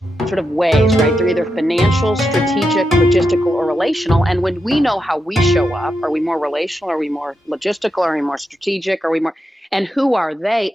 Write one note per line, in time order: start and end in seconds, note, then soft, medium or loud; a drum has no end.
0.00 0.15 C4 medium
0.06 darbuka ka soft
0.20 darbuka tek medium
0.20 frame drum medium
0.46 darbuka ka soft
0.72 0.92 A3 medium
0.72 darbuka dum medium
0.72 frame drum medium
0.92 0.99 C4 medium
0.99 1.82 A#3 medium
0.99 darbuka tek medium
0.99 frame drum medium
1.78 2.19 C4 medium
1.78 darbuka dum medium
1.78 frame drum medium
2.19 2.33 C#4 medium
2.19 darbuka ka soft
2.34 2.62 C#4 medium
2.34 darbuka tek medium
2.34 frame drum medium
2.62 2.91 D#4 medium
2.62 darbuka ka soft
2.91 4.99 F4 medium
2.91 darbuka dum medium
2.91 frame drum medium
3.20 darbuka tek medium
3.20 frame drum medium
3.35 darbuka ka soft
3.78 darbuka ka soft
3.94 darbuka ka soft
4.09 darbuka dum medium
4.09 frame drum medium
4.56 darbuka ka soft
4.71 darbuka tek medium
4.71 frame drum medium
5.36 8.33 F4 medium
5.36 darbuka dum medium
5.36 frame drum medium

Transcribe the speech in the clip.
sort of ways, right? They're either financial, strategic, logistical, or relational. And when we know how we show up, are we more relational? Are we more logistical? Are we more strategic? Are we more, and who are they?